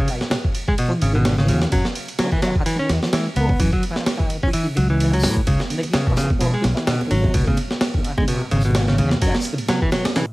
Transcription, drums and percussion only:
0.08 ride
0.21 snare
0.31 snare, ride
0.44 kick
0.55 ride
0.68 kick
0.78 ride
1.02 ride
1.25 snare, ride
1.38 snare
1.48 ride
1.61 snare
1.72 kick, ride
1.85 snare
1.95 ride
2.08 ride
2.19 snare, ride
2.32 kick
2.42 snare, ride
2.55 kick
2.66 ride
2.89 snare, ride
3.03 snare
3.13 snare, ride
3.36 ride
3.49 kick
3.60 kick, ride
3.73 kick
3.83 ride
3.96 snare
4.06 snare, ride
4.20 kick
4.30 ride
4.43 kick
4.53 ride
4.77 ride
5.00 ride
5.13 ride
5.23 snare, ride
5.37 kick
5.47 kick, ride, muted conga
5.60 snare, high conga
5.70 ride
5.83 ride, muted conga
5.94 snare, ride, high conga
6.07 kick, muted conga
6.17 snare, ride
6.30 kick, high conga, low conga
6.41 ride, muted conga
6.64 snare, ride, muted conga, high conga
6.77 snare
6.87 snare, ride
7.01 muted conga, high conga
7.11 ride, low conga
7.24 kick, muted conga
7.34 kick, ride
7.47 kick, high conga
7.57 ride, muted conga
7.71 snare
7.81 snare, ride, muted conga, high conga
7.94 kick
8.04 ride
8.18 kick, muted conga, high conga, low conga
8.28 ride
8.40 muted conga
8.51 ride, high conga
8.75 snare, ride, muted conga
8.88 snare, high conga
8.98 ride, muted conga, low conga
9.11 snare
9.22 kick, ride
9.35 snare, muted conga, high conga
9.45 ride
9.58 ride, muted conga
9.69 snare, ride, high conga
9.82 kick
9.92 snare, ride, muted conga
10.05 snare, ride, high conga, low conga
10.15 snare, ride, muted conga

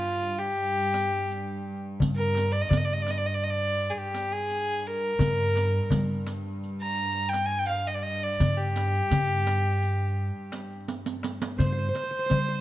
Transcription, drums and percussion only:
0.23 riq
0.94 riq, darbuka tek
1.31 riq
2.00 riq, darbuka dum
2.35 riq, darbuka tek
2.70 riq, darbuka dum
3.06 riq, darbuka tek
3.44 riq
4.14 riq, darbuka tek
4.50 riq
5.19 riq, darbuka dum
5.55 riq, darbuka tek
5.74 darbuka ka
5.90 riq, darbuka dum
6.27 riq, darbuka tek
6.63 riq
7.33 riq, darbuka tek
7.69 riq
8.40 riq, darbuka dum
8.76 riq, darbuka tek
8.94 riq, darbuka ka
9.11 riq, darbuka dum
9.47 riq, darbuka tek
9.82 riq, darbuka ka
10.52 riq, darbuka tek
10.88 riq, darbuka tek
11.06 riq, darbuka ka
11.23 riq, darbuka tek
11.42 riq, darbuka ka
11.60 riq, darbuka dum
11.95 riq, darbuka tek
12.30 riq, darbuka dum

